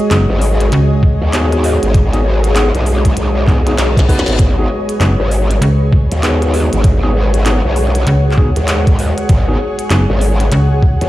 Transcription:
Already playing: G#3 F#4 G#4 C#5 D#5
0.11 F#1 B3 D#4 F#4 G#4, clap, closed hi-hat
0.30 G#1
0.41 open hi-hat
0.60 closed hi-hat
0.72 C#2, closed hi-hat
1.03 kick
1.21 D#2
1.33 B3 D#4 F#4 G#4, clap, closed hi-hat
1.52 cross-stick, closed hi-hat
1.64 open hi-hat
1.83 G#1, closed hi-hat
1.94 kick, closed hi-hat
2.13 B3 D#4 F#4 G#4, closed hi-hat
2.44 closed hi-hat
2.55 B3 D#4 F#4 G#4, clap, closed hi-hat
2.75 B1, closed hi-hat
2.86 open hi-hat
3.05 kick, closed hi-hat
3.17 B1, closed hi-hat, reverse cymbal
3.47 B3 D#4 F#4 G#4, kick, clap
3.66 B3 D#4 F#4 G#4, closed hi-hat
3.78 B1, snare, clap, closed hi-hat
3.97 kick, snare, closed hi-hat
4.09 B3 D#4 F#4 B4, kick, open hi-hat
4.19 snare
4.26 G#1, snare, closed hi-hat
4.30 snare
4.33 snare
4.39 G#1 B4, kick, closed hi-hat
4.58 B3 D#4 F#4 G#4
4.89 closed hi-hat
5.00 F#1 B3 D#4 F#4 G#4, clap, closed hi-hat
5.20 G#1
5.31 open hi-hat
5.51 closed hi-hat
5.61 C#2, closed hi-hat
5.93 kick
6.01 F#5
6.12 D#2, closed hi-hat
6.23 B3 D#4 F#4 G#4, clap, closed hi-hat
6.42 cross-stick, closed hi-hat
6.54 open hi-hat
6.73 G#1, closed hi-hat
6.84 kick, closed hi-hat
7.03 B3 D#4 F#4 G#4
7.34 closed hi-hat
7.46 B3 D#4 F#4 G#4, clap, closed hi-hat
7.65 B1
7.76 open hi-hat
7.95 closed hi-hat
8.07 C#2, closed hi-hat
8.31 clap
8.38 B3 D#4 F#4 G#4, kick
8.56 D#2, closed hi-hat
8.68 clap, closed hi-hat
8.87 kick, closed hi-hat
8.99 open hi-hat
9.18 cross-stick, closed hi-hat
9.29 G#1 G#4, kick, closed hi-hat
9.48 B3 D#4 F#4 G#4
9.79 closed hi-hat
9.90 F#1 B3 D#4 F#4 G#4, clap, closed hi-hat
10.10 G#1
10.21 open hi-hat
10.40 closed hi-hat
10.52 C#2, closed hi-hat
10.83 kick
11.01 D#2, closed hi-hat

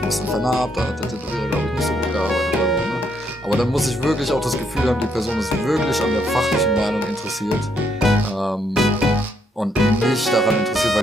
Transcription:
Already playing: G#1 F#4
0.03 D#3 F#3 B3 D#4 G#4, high bongo, high conga, long guiro, claves
0.27 F#3 B3 D#4 G#4 B4, high bongo, high conga
0.53 F#3 B3 D#4 G#4, high bongo, high conga, short guiro
0.77 D#2 B3, high bongo, high conga, low conga, short guiro, claves
1.03 muted nylon-string guitar stroke, high bongo, high conga, low conga, long guiro
1.27 C#2 D#4 A#4, high bongo, high conga
1.52 D#2 F#3 B3 D#4 G#4, high bongo, low bongo, high conga, short guiro, claves
1.77 F#3 A#3 B3 D#4 G#4 A#4, high conga, short guiro
2.02 D#3 A#3 C#4 F#4, high bongo, high conga, long guiro
2.28 A#3 C#4 F#4 C#5, high bongo, high conga
2.52 D#3 A#3 C#4 F#4 A#4, high bongo, high conga, short guiro, claves
2.77 A#1 D#4, high bongo, high conga, short guiro
3.02 muted nylon-string guitar stroke, high bongo, high conga, long guiro
3.27 A#4, high bongo, high conga, claves
3.52 G#1 D#3 A#3 C#4 F#4, high bongo, low bongo, high conga, short guiro
3.77 A#3 C#4 F#4, high conga, short guiro
4.02 D#3 F#3 B3 D#4 G#4, high bongo, high conga, long guiro, claves
4.27 F#3 B3 D#4 G#4 B4, high bongo, high conga
4.52 F#3 B3 D#4 G#4, high bongo, high conga, short guiro
4.76 D#2 B3, high bongo, high conga, low conga, short guiro, claves
5.02 muted nylon-string guitar stroke, high bongo, high conga, long guiro
5.27 D#4 A#4, high bongo, high conga
5.51 D#2 F#3 B3 D#4 G#4, high bongo, low bongo, high conga, short guiro, claves
5.56 G#4
5.76 F#3 A#3 B3 D#4 G#4 A#4, high conga, short guiro
6.01 D#3 A#3 C#4 F#4, high bongo, high conga, long guiro
6.27 A#3 C#4 F#4 C#5, high bongo, high conga
6.52 D#3 A#3 C#4 F#4 A#4, high bongo, high conga, short guiro, claves
6.76 A#1 D#4, high bongo, high conga, short guiro
7.01 muted nylon-string guitar stroke, high bongo, high conga, long guiro
7.26 A#4, high bongo, high conga, claves
7.51 G#1 D#3 A#3 C#4 F#4, high bongo, low bongo, high conga, short guiro
7.76 A#3 C#4 F#4, high conga, short guiro
8.01 G#1 G#3 B3 D#4 F#4 G#4 B4, low bongo, high conga, long guiro, claves
8.76 G#1 G#3 B3 D#4 F#4 G#4 B4, low bongo, high conga, long guiro, claves
9.01 G#1 G#3 B3 D#4 F#4 G#4 B4, low bongo, high conga, long guiro, claves
9.75 G#1 G#3 B3 D#4 F#4 G#4 B4, low bongo, high conga, long guiro, claves
10.01 D#3 A#3 C#4 F#4 G#4, cowbell, high conga, long guiro
10.26 A#3 C#4 F#4, high conga
10.50 D#3 A#3 C#4 F#4, cowbell, high conga, short guiro, claves
10.75 D#2 A#4 D#5, high conga, short guiro

